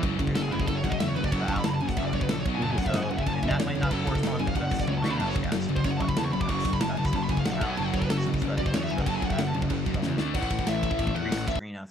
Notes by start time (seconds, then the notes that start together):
0.03 F#1 F#2 C#3 F#3, kick, crash
0.19 F#1 F#2 C#3, kick, crash
0.27 kick
0.35 F#1 F#2 C#3 A4, snare, crash
0.43 G#4
0.51 F#1 F#2 C#3 E4, crash
0.60 G#4, kick
0.67 F#1 F#2 C#3 A4, kick, crash
0.75 C#5
0.83 F#1 F#2 C#3 F#5, kick, crash
0.90 D#5, kick
0.99 E2 F#2 C#3 E5, snare, crash
1.08 C#5
1.16 F#1 F#2 C#3 B4, crash
1.24 D5, kick
1.32 F#1 F#2 C#3 F#3 C#5, kick, crash
1.40 F#5
1.48 F#1 F#2 C#3 A5, kick, crash
1.53 C#6, kick
1.59 B5
1.64 F#1 F#2 C#3 A5, snare, crash
1.70 B5
1.75 A5
1.80 F#1 F#2 C#3 G#5, crash
1.89 F#5, kick
1.97 F#1 F#2 C#3 E5, kick, crash
2.05 D5
2.13 F#1 F#2 C#3 C#5, kick, crash
2.21 B4, kick
2.29 A#1 F#2 C#3 A4, snare, crash
2.39 C#5
2.45 B1 B2 F#3 B3, kick, crash
2.55 G#5
2.61 F#1 F#2 C#3 F#3 A5, crash
2.71 G#5
2.78 F#1 F#2 C#3 F#5, kick, crash
2.86 E5, kick
2.94 F#1 F#2 C#3 F#5, snare, crash
3.04 G#5
3.10 F#1 F#2 C#3 F#5, crash
3.17 E5, kick
3.21 G#5
3.26 F#1 F#2 C#3 A5, kick, crash
3.34 G#5
3.43 F#1 F#2 C#3 E5, kick, crash
3.50 D5, kick
3.58 E2 F#2 C#3 C#5, snare, crash
3.75 F#1 F#2 C#3, crash
3.83 B4, kick
3.91 F#1 F#2 C#3 F#3 A4, kick, crash
4.07 F#1 F#2 C#3, kick, crash
4.15 kick
4.23 F#1 F#2 C#3, snare, crash
4.39 F#1 F#2 C#3 G#5, crash
4.47 F5, kick
4.55 F#1 F#2 C#3 F#5, kick, crash
4.71 F#1 F#2 C#3, kick, crash
4.80 D5, kick
4.88 C#2 F#2 C#3 C#5, high tom
4.93 F#5
4.98 A5
5.02 D2 D3 A3 D4 C#6, snare
5.11 B5
5.20 F#1 F#2 C#3 F#3 A5, crash
5.28 C#5
5.35 F#1 F#2 C#3, kick, crash
5.44 kick
5.52 F#1 F#2 C#3, snare, crash
5.68 F#1 F#2 C#3 F#3, crash
5.76 C5, kick
5.84 F#1 F#2 C#3 C#5, kick, crash
5.91 F#5
5.97 F#1 A5, kick, crash
6.01 F#2 C#3 C#6
6.09 B5, kick
6.17 E2 F#2 C#3 A5, snare, crash
6.25 C#6
6.33 F#1 F#2 C#3 B5, crash
6.41 D6, kick
6.49 F#1 F#2 C#3 F#3 C#6, kick, crash
6.65 F#1 F#2 C#3, kick, crash
6.73 B5, kick
6.81 F#1 F#2 C#3 A5, snare, crash
6.91 G#5
6.97 F#1 F#2 C#3 F#3 A5, crash
7.05 B5, kick
7.13 F#1 F#2 C#3 A5, kick, crash
7.23 B5
7.29 F#1 F#2 C#3 G#5, kick, crash
7.37 F5, kick
7.45 A#1 F#2 C#3 F#5, snare, crash
7.54 E5
7.61 B1 B2 F#3 B3 F#5, kick, crash
7.70 G#5
7.77 F#1 F#2 C#3 F#3 A5, crash
7.86 F#5
7.93 F#1 F#2 C#3 C#5, kick, crash
7.99 A4, kick
8.04 B4
8.10 F#1 F#2 C#3 A4, snare, crash
8.17 F#4
8.26 F#1 F#2 C#3 F#3, crash
8.34 kick
8.42 F#1 F#2 C#3, kick, crash
8.57 F#1 F#2 C#3 D5, kick, crash
8.66 C5, kick
8.74 E2 F#2 C#3 C#5, snare, crash
8.84 E5
8.90 F#1 F#2 C#3 G#5, crash
8.98 F#5, kick
9.06 F#1 F#2 C#3 F#3 A5, kick, crash
9.16 G#5
9.22 F#1 F#2 C#3 F#5, kick, crash
9.30 E5, kick
9.38 F#1 F#2 C#3 F#5, snare, crash
9.47 A5
9.54 F#1 F#2 C#3 F#3, crash
9.62 kick
9.69 F#1 F#2 C#3, kick, crash
9.86 F#1 F#2 C#3, kick, crash
9.94 kick
10.02 E2 F#2 C#3, snare
10.18 D2 D3 A3 D4, snare
10.34 A1 A2 E3 A3 F#5, kick, crash
10.43 kick
10.50 A1 A2 E3, kick, ride
10.59 A2 E3, kick
10.67 A1 A2 E3 E5, snare, ride
10.83 A2 E3 A3, kick, ride
10.90 A2 E3, kick
10.98 A1 A2 E3 E5, kick, ride
11.07 kick
11.15 E2 A2 E3 F#5, ride
11.22 A2 E3
11.31 A1 A2 E3 A3, snare, ride
11.47 A1 A2 E3 E5, kick, ride
11.55 A2 E3, kick